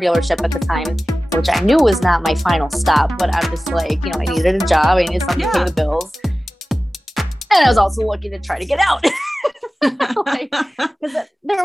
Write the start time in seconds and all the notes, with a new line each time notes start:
0.15 C#4, kick, closed hi-hat
0.38 C#2, closed hi-hat
0.52 C#4, closed hi-hat
0.62 kick, closed hi-hat
0.75 B3
0.85 C#2, closed hi-hat
0.99 closed hi-hat
1.09 E4, kick, closed hi-hat
1.32 C#2 C#4, closed hi-hat
1.46 closed hi-hat
1.55 kick, clap, closed hi-hat
1.69 C#4, closed hi-hat
1.79 C#2, closed hi-hat
1.92 B3, closed hi-hat
2.02 kick, closed hi-hat
2.26 C#2 E4, closed hi-hat
2.39 closed hi-hat
2.49 C#4, kick, closed hi-hat
2.73 C#2, closed hi-hat
2.86 C#4, closed hi-hat
2.96 kick, closed hi-hat
3.10 B3
3.20 C#2, closed hi-hat
3.33 closed hi-hat
3.43 E4, kick, clap, closed hi-hat
3.56 closed hi-hat
3.66 C#2 C#4, closed hi-hat
3.80 closed hi-hat
3.90 kick, closed hi-hat
4.03 C#4
4.13 C#2, closed hi-hat
4.27 B3, closed hi-hat
4.37 kick, closed hi-hat
4.60 C#2 E4, closed hi-hat
4.73 closed hi-hat
4.84 C#4, kick, closed hi-hat
5.07 C#2, closed hi-hat
5.20 C#4, closed hi-hat
5.30 kick, clap, closed hi-hat
5.44 B3, closed hi-hat
5.54 C#2, closed hi-hat
5.67 closed hi-hat
5.77 kick, closed hi-hat
6.01 closed hi-hat
6.14 closed hi-hat
6.24 kick, closed hi-hat
6.48 closed hi-hat
6.61 closed hi-hat
6.71 kick, closed hi-hat
6.95 closed hi-hat
7.08 closed hi-hat
7.18 kick, clap, closed hi-hat
7.31 closed hi-hat
7.41 closed hi-hat
7.55 closed hi-hat
7.65 C#2 C#4, kick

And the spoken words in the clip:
dealership at the time which I knew was not my final stop, but I'm just like, you know, I needed a job, I needed something yeah. to pay the bills. And I was also looking to try to get out. Because like, there